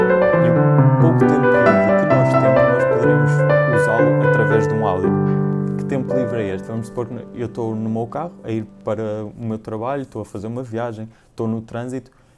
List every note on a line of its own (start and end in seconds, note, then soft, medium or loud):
0.00 0.21 F#3 medium
0.00 1.18 D4 soft
0.00 0.10 B4 medium
0.10 0.22 C5 medium
0.22 0.33 D5 medium
0.33 0.55 E3 medium
0.33 0.99 C5 medium
0.56 0.77 D3 medium
0.78 0.99 C3 medium
1.00 1.21 B2 medium
1.21 1.53 B3 medium
1.21 2.07 D4 soft
1.21 1.44 G4 medium
1.43 1.55 B4 medium
1.54 1.66 D5 medium
1.66 1.99 G3 medium
1.66 1.89 E5 loud
1.89 2.11 D5 medium
2.10 2.77 C3 medium
2.10 2.99 E4 soft
2.10 2.32 E5 medium
2.34 2.45 E5 medium
2.45 2.57 C5 medium
2.56 2.68 D5 medium
2.68 2.80 B4 medium
2.79 2.92 C5 medium
2.91 3.03 A4 medium
3.03 3.73 D3 medium
3.03 3.96 D4 soft
3.03 3.39 B4 medium
3.39 3.51 C5 medium
3.49 3.74 D5 medium
3.73 3.99 B4 medium
3.98 4.75 D3 soft
3.98 5.00 D4 soft
3.98 4.24 C5 medium
4.23 4.50 B4 medium
4.50 5.04 A4 medium
5.04 8.06 G2 soft
5.04 8.07 D3 soft
5.04 8.06 G4 soft
6.08 9.11 B4 soft
6.08 9.13 D5 soft